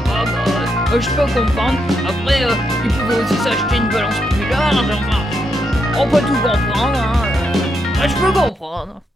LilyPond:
<<
  \new Staff \with { instrumentName = "Clean electric guitar" } { \time 7/8 \key bes \minor \tempo 4 = 148 bes'16 ees''16 f''16 des''8 aes'16 c''16 f'16 aes'8 c''16 aes'16 c''16 ees''16 | r16 des''16 bes'16 c''8 ees''16 c''16 bes'16 aes'8 c''16 aes'16 c''16 bes'16~ | bes'16 ees''16 ges''16 ees''8 bes'16 c''16 f'16 aes'8 c''16 aes'16 c''16 ees''16 | r16 des''16 bes'16 c''8 ees''16 c''16 bes'16 aes'8 c''16 aes'16 c''16 bes'16~ |
bes'16 ees''16 f''16 des''8 aes'16 c''16 f'16 aes'8 c''16 aes'16 c''16 ees''16 | r16 des''16 bes'16 c''8 des''16 c''16 bes'16 aes'8 c''16 aes'16 c''16 bes'16 | }
  \new Staff \with { instrumentName = "Clean electric guitar" } { \time 7/8 \key bes \minor << { <bes des' f' aes'>8 f'8 des'8 aes'8 des'8 f'8 des'8 | c'8 f'8 c'8 c''8 c'8 ees'16 f'16 c'8 | c'8 ees'16 ges'16 c'8 c''8 c'8 ges'8 c'8 | c'8 ges'8 c'8 c''8 c'8 ges'8 c'8 |
des'8 f'8 des'8 aes'2 | c'8 f'8 c'8 c''8 c'8 f'8 c'8 | } \\ { bes,4. bes4 f4 | des4. aes4 aes,4 | aes,4. aes4 ees4 | aes,4. aes4 ees4 |
bes,4. bes8 aes,8 bes,8 c8 | des4. aes4 aes,4 | } >> }
  \new Staff \with { instrumentName = "Fingered electric bass" } { \clef bass \time 7/8 \key bes \minor bes,,2 bes,,8 c,4 | des,8 f,4. des,8 bes,,4 | aes,,2 aes,,8 aes,,4 | aes,,8 c,4. aes,,8 a,,4 |
bes,,2 bes,,8 c,4 | des,8 f,4. des,8 c,4 | }
  \new DrumStaff \with { instrumentName = "Drums" } \drummode { \time 7/8 <hh bd>8 hh8 <hh sn>8 hh8 <hh bd>8 <hh sn>8 <hh sn>8 | <hh bd>8 <hh bd>8 <hh sn>8 hh8 <hh bd>8 <hh sn>8 <hh sn>8 | <hh bd>8 <hh sn>8 <hh sn>8 <hh sn>8 <hh bd>8 hh8 hh8 | <hh bd>8 <hh bd>8 <hh sn>8 hh8 <hh bd>8 <hh sn>8 <hh sn>8 |
<hh bd>8 hh8 <hh sn>8 hh8 <hh bd>8 <hh sn>8 hh8 | <hh bd>8 <hh bd>8 <hh sn>8 hh8 <hh bd>8 <hh sn>8 hh8 | }
>>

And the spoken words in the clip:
Bah, bah, je peux comprendre. Après, ils pouvaient aussi s'acheter une balance plus large. Enfin, on peut tout comprendre. Hein, je peux comprendre.